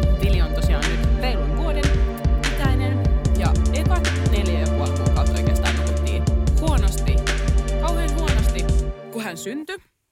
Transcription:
<<
  \new Staff \with { instrumentName = "String section" } { \time 4/4 \key g \dorian \tempo 4 = 149 << { <bes g' d''>1~ | <bes g' d''>1 | <a f' d''>1~ | <a f' d''>1 |
<bes g' d''>1~ | <bes g' d''>1 | } \\ { d1~ | d1~ | d1~ | d1~ |
d1~ | d1 | } >> }
  \new Staff \with { instrumentName = "808-style bass" } { \clef bass \time 4/4 \key g \dorian g,,8 g,,4 g,,4 g,,4.~ | g,,8 g,,8 r8 g,,8 f,,8 g,4 g,,8 | d,8 d,4 d,8 f,8 d,4~ d,16 f,16~ | f,8 d,4 d,2 d,8 |
g,,8 g,,16 g,,8. g,,4 g,,4.~ | g,,8 g,,16 g,,8. g,,8 r2 | }
  \new DrumStaff \with { instrumentName = "Drums" } \drummode { \time 4/4 bd8 bd16 bd16 r8 bd8 hc8 bd8 r4 | r8 <hc bd>16 bd16 r8 bd8 hc8 bd8 r8 bd8 | <hh bd>16 hh16 <hh bd>16 <hh bd>16 hh16 hh16 bd16 hh16 <hc hh>16 hh16 <hh bd>16 hh16 hh8 hh8 | hh16 hh16 <hh bd>16 <hh bd>16 hh16 hh16 bd16 hh16 <hc hh>16 hh16 hh16 hh16 hh8 <hh bd>8 |
<hh bd>16 hh16 <hh bd>16 <hh bd>16 hh16 hh16 bd16 hh16 <hc hh>16 hh16 <hh bd>16 hh16 hh8 hh8 | hh16 hh16 <hc hh bd>16 <hh bd>16 hh16 hh16 <hho bd>16 hh16 r4 r4 | }
>>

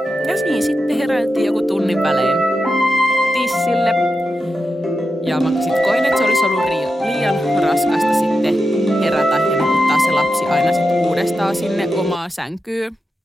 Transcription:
<<
  \new Staff \with { instrumentName = "Flute" } { \time 12/8 \key c \major \tempo 4. = 138 d''2. r2. | r8 e''2~ e''8 c'''2. | f''2. r2. | r4. e''4. c'''4. a''4 r8 |
g''4 r8 f''4. a''4. r4. | r8 e''2~ e''8 c'''2. | f''2. r2. | }
  \new Staff \with { instrumentName = "Kalimba" } { \time 12/8 \key c \major << { r1. | r1. | r1. | r4. g''4 c''8 e''4 b''4. f''8 |
f''4 b'8 a'4 d'8 f'4 c''4. g'8 | g'4 e''8 d''4 g'8 b'4 c'''4. f''8 | f''4 d''8 c''4 f'4. d''4. r8 | } \\ { r1. | r1. | r1. | r8 c'4 r8 e''4 r8 g'4 r8 e''4 |
r8 d4 r8 f'4 r8 a4 r8 f'4 | r8 g4 r8 b'4 r8 c'4 r8 e''4 | r8 f4 r8 a'4 r8 e4 r8 g'4 | } >> }
  \new Staff \with { instrumentName = "Kalimba" } { \time 12/8 \key c \major << { g''8 a'8 g'4. d'4 c''4 f'8 a'4~ | a'8 d''8 c''4. g'4 c'''4 e''8 g''4~ | g''8 c''8 b'4. f'4 d''4 g'8 b'4~ | b'8 g''8 f''4. c''4 b''4 e''4. |
r8 a'8 g'4. d'4 c''4 f'8 a'4~ | a'8 d''8 c''4. g'4 c'''4 e''8 g''4~ | g''8 c''8 b'4. r2 g'8 b'4 | } \\ { d4 r8 d'4 r8 a4 r8 d'4 r8 | g4 r8 g'4 r8 c'4 r8 c''4 r8 | f4 r8 f'4 r8 e4 r8 e'4 r8 | c'4 r8 c''4 r8 g'4 r8 c''4 r8 |
d4 r8 d'4 r8 a4 r8 d'4 r8 | g4 r8 g'4 r8 c'4 r8 c''4 r8 | f4 r8 f'4 r8 e4 r8 e'4 r8 | } >> }
>>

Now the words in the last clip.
Ja siinä sitten heräiltiin joku tunnin välein tissille. Ja mä sitten koin, että se olisi ollut liian raskasta sitten herätä ja nukuttaa se lapsi aina sitten uudestaan sinne omaan sänkyyn.